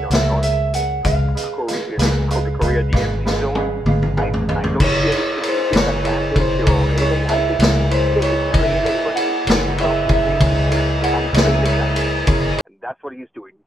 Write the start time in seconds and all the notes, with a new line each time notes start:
Already playing: F#5
0.09 C#2 G#4 A#4 C#5 E5, snare, closed hi-hat
0.14 E5
0.40 G#4 A#4 C#5 E5, closed hi-hat
0.73 G#4 A#4 C#5 E5 F#5, closed hi-hat
1.03 C#2 G#4 B4 D#5 F5, kick, closed hi-hat
1.35 G#4 B4 D#5 F5, closed hi-hat
1.67 G#4 B4 D#5 F5, closed hi-hat
1.71 snare
1.98 C#2 G#4 B4 D#5 F5, snare, closed hi-hat
2.30 G#4 B4 D#5 F5, closed hi-hat
2.61 C#2 G#4 B4 D#5 F5, kick, closed hi-hat
2.92 G#1 G#4 B4 D#5 F5, kick, snare
3.25 G#4 B4 D#5 F5, snare
3.55 G#4 B4 D#5 F5, high tom
3.85 G#1 G#4 B4 D#5 F5, mid tom
4.03 mid tom
4.17 G#4 B4 D#5 F5, mid tom
4.34 floor tom
4.47 G#4 B4 D#5 F5, floor tom
4.64 floor tom
4.79 F#1 A#3 E4 G#4 A#4 C#5, kick, crash
4.84 C#5
5.09 E4 G#4 A#4 C#5, ride
5.40 E4 G#4 A#4 C#5, ride
5.49 C5
5.71 F#1 E4 G#4 A#4 C#5, ride
5.76 C#5, snare
6.03 E4 G#4 A#4 C#5, ride
6.34 F#1 E4 G#4 A#4 C#5, kick, ride
6.40 C5
6.65 C#2 E4 G#4 A#4 C#5, kick, ride
6.70 C#5
6.96 E4 G#4 A#4 C#5, ride
7.01 C#5
7.28 E4 G#4 A#4 C#5 E5, ride
7.59 C#2 E4 G#4 A#4 C#5, snare, ride
7.90 E4 G#4 A#4 C5 C#5, ride
8.20 E4 G#4 A#4 C#5, ride
8.50 F#1 E4 G#4 A#4 C#5 E5, kick, ride
8.82 E4 G#4 A#4 C#5, ride
9.15 E4 G#4 A#4 C#5 F#5, ride
9.46 F#1 E4 G#4 A#4 C#5, snare, ride
9.78 E4 G#4 A#4 C#5 E5, ride
10.07 F#1 E4 G#4 A#4 C#5, kick, ride
10.13 E5
10.39 C#2 E4 G#4 A#4 C#5, kick, ride
10.70 E4 G#4 A#4 C#5, ride
11.01 E4 G#4 A#4 C#5 F#5, ride
11.32 C#2 E4 G#4 A#4 C#5 E5, ride
11.37 snare
11.64 E4 G#4 A#4 C#5, ride
11.95 E4 G#4 A#4 C#5, ride
12.13 D#5
12.26 F#1 E4 G#4 A#4 C#5, kick, ride
12.57 E4 G#4